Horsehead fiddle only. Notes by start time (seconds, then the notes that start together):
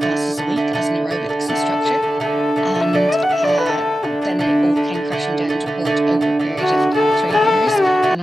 1.49 A4
2.23 A4
2.81 E5
2.96 D5
3.09 E5
3.23 F#5
3.32 E5
3.44 D5
3.58 B4
3.69 A4
4.06 D4
6.60 F#4
6.94 A4
7.32 A4
7.67 F#4